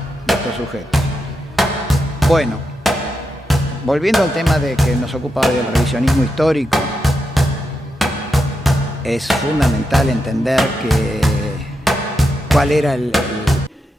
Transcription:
0.29 cajon slap loud
0.94 cajon bass loud
1.59 cajon slap loud
1.90 cajon bass medium
2.22 cajon bass loud
2.86 cajon slap loud
3.50 cajon bass loud
4.14 cajon slap loud
4.47 cajon bass medium
4.79 cajon bass loud
4.95 cajon slap soft
5.43 cajon slap loud
5.75 cajon bass medium
6.08 cajon bass loud
6.73 cajon slap loud
7.05 cajon bass medium
7.37 cajon bass loud
8.01 cajon slap loud
8.34 cajon bass medium
8.66 cajon bass loud
9.30 cajon slap loud
9.62 cajon bass medium
9.94 cajon bass loud
10.58 cajon slap loud
10.91 cajon bass medium
11.23 cajon bass loud
11.87 cajon slap loud
12.19 cajon bass medium
12.51 cajon bass loud
12.68 cajon slap soft
13.14 cajon slap loud
13.47 cajon bass medium

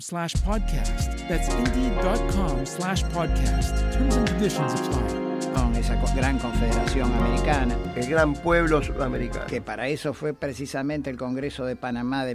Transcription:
0.34 0.95 D#1 medium
0.34 5.53 D#3 medium
0.34 7.81 F#3 medium
0.34 2.61 A#3 medium
0.34 2.61 C#4 medium
0.34 10.80 F4 medium
0.34 10.80 F5 medium
0.34 2.61 F5 medium
0.34 kick medium
0.34 shaker soft
0.52 shaker soft
0.85 shaker medium
1.00 kick medium
1.00 shaker soft
1.17 shaker soft
1.33 1.58 D#1 medium
1.47 1.93 C#4 medium
1.47 1.94 F4 medium
1.47 1.94 F#4 medium
1.47 1.95 A#4 medium
1.47 1.95 D#5 medium
1.47 shaker medium
1.65 2.58 D#1 medium
1.65 finger snap medium
1.65 kick medium
1.65 shaker soft
1.83 shaker soft
1.96 2.60 C#4 medium
1.96 2.61 F4 medium
1.96 2.61 F#4 medium
1.96 2.62 A#4 medium
1.96 2.62 C#5 medium
2.15 shaker medium
2.30 kick medium
2.30 shaker medium
2.48 shaker soft
2.63 5.54 G#3 medium
2.63 5.54 C4 medium
2.63 5.54 G#4 medium
2.80 shaker medium
2.96 kick loud
2.96 shaker medium
3.13 shaker soft
3.28 3.88 G#1 medium
3.46 shaker medium
3.61 kick medium
3.61 shaker soft
3.78 shaker soft
3.94 4.19 G#1 medium
4.09 4.54 C4 medium
4.09 4.55 D#4 medium
4.09 4.55 F#4 medium
4.09 4.56 G#4 medium
4.09 4.56 D#5 medium
4.09 shaker medium
4.26 finger snap medium
4.26 kick medium
4.26 shaker medium
4.43 shaker soft
4.56 5.53 C4 medium
4.56 5.54 D#4 medium
4.56 5.55 F#4 medium
4.61 5.56 G#4 medium
4.61 5.57 C5 medium
4.76 shaker medium
4.92 kick loud
4.92 shaker medium
5.08 shaker soft
5.41 shaker medium
5.56 6.16 F#1 medium
5.56 7.83 C#3 medium
5.56 7.83 A#3 medium
5.56 10.74 F5 medium
5.56 kick loud
5.56 shaker medium
5.74 shaker soft
6.06 shaker medium
6.22 kick loud
6.22 shaker medium
6.39 shaker soft
6.54 6.80 F#1 medium
6.54 high conga medium
6.54 low conga medium
6.70 7.15 C#4 medium
6.70 7.16 F4 medium
6.70 7.16 F#4 medium
6.70 7.16 A#4 medium
6.70 7.17 F5 medium
6.70 shaker medium
6.87 7.79 F#1 medium
6.87 finger snap medium
6.87 kick loud
6.87 shaker medium
7.04 high conga medium
7.04 shaker soft
7.18 7.82 C#4 medium
7.18 7.83 F4 medium
7.18 7.83 F#4 medium
7.18 7.84 A#4 medium
7.18 7.84 D#5 medium
7.18 low conga medium
7.37 high conga medium
7.37 shaker medium
7.52 kick medium
7.52 shaker medium
7.69 shaker soft
7.85 10.75 C#3 medium
7.85 10.75 F3 medium
7.85 10.75 G#3 medium
7.85 10.75 C5 medium
7.85 low conga medium
8.02 shaker medium
8.18 kick loud
8.18 shaker medium
8.35 shaker soft
8.50 9.10 F1 medium
8.67 shaker medium
8.83 kick loud
8.83 shaker medium
9.00 shaker soft
9.15 9.41 F1 loud
9.15 high conga medium
9.30 9.76 C#4 medium
9.30 9.76 F4 medium
9.30 9.77 G#4 medium
9.30 9.77 C5 medium
9.30 9.78 F5 medium
9.30 shaker medium
9.48 finger snap medium
9.48 kick loud
9.48 shaker medium
9.65 shaker soft
9.98 shaker medium
10.13 kick loud
10.13 shaker medium
10.31 shaker soft
10.44 10.71 A#1 medium
10.44 10.76 C#4 medium
10.44 10.76 F4 medium
10.44 10.77 G#4 medium
10.44 10.77 C5 medium
10.44 10.77 F5 loud
10.44 high conga medium
10.63 shaker medium

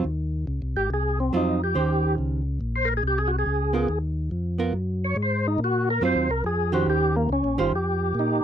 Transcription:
0.04 0.46 D#2 medium
0.47 0.61 C#2 medium
0.62 0.76 C2 medium
0.77 0.89 G#1 medium
0.77 0.90 G4 medium
0.90 1.31 C2 medium
0.90 1.19 G#4 medium
1.20 1.33 C4 medium
1.33 1.74 F2 medium
1.33 1.58 F#3 medium
1.33 1.58 C4 medium
1.33 1.62 D#4 medium
1.33 1.59 F4 medium
1.64 2.15 G4 medium
1.75 2.17 D#2 medium
1.75 2.40 D#3 medium
1.75 2.40 C#4 medium
1.75 2.41 G4 medium
1.75 2.41 C5 medium
2.18 2.59 C#2 medium
2.61 3.02 A#1 medium
2.76 2.89 C5 medium
2.85 2.94 A#4 loud
2.97 3.04 G#4 medium
3.03 3.45 C2 medium
3.07 3.19 G4 medium
3.18 3.31 G#4 medium
3.28 3.36 F#4 medium
3.39 3.99 G#4 medium
3.46 3.87 C#2 medium
3.73 3.87 B3 medium
3.73 3.87 F4 medium
3.73 3.87 A#4 medium
3.89 4.30 D#2 medium
4.31 4.73 F2 medium
4.58 4.72 B3 medium
4.58 4.72 F4 medium
4.58 4.72 A#4 medium
4.73 5.15 F#2 medium
5.04 5.17 C#5 medium
5.16 5.58 G#2 medium
5.22 5.47 C5 medium
5.48 5.60 D#4 medium
5.58 6.00 A#2 medium
5.64 5.89 F#4 medium
5.90 6.03 A#4 loud
6.01 6.15 F#2 medium
6.01 6.27 F#3 medium
6.01 6.27 C4 medium
6.01 6.28 F4 medium
6.01 6.31 C5 loud
6.15 6.30 D#2 medium
6.29 6.43 C2 medium
6.29 6.44 A#4 loud
6.44 6.86 F2 medium
6.44 6.73 G#4 loud
6.72 7.27 D#3 medium
6.72 7.27 C#4 medium
6.72 6.87 F#4 medium
6.72 7.27 G4 medium
6.72 7.27 C5 medium
6.86 7.28 D#2 medium
6.86 7.16 G4 loud
7.16 7.30 A#3 medium
7.29 7.43 C#2 medium
7.29 7.59 C#4 medium
7.44 7.58 A#1 medium
7.58 7.71 G1 medium
7.58 7.71 D#3 medium
7.58 7.71 C#4 medium
7.58 7.73 F4 medium
7.58 7.71 G4 medium
7.58 7.71 C5 medium
7.72 8.14 F2 medium
7.72 8.44 G4 medium
8.15 8.41 A#2 medium
8.19 8.44 D#4 medium

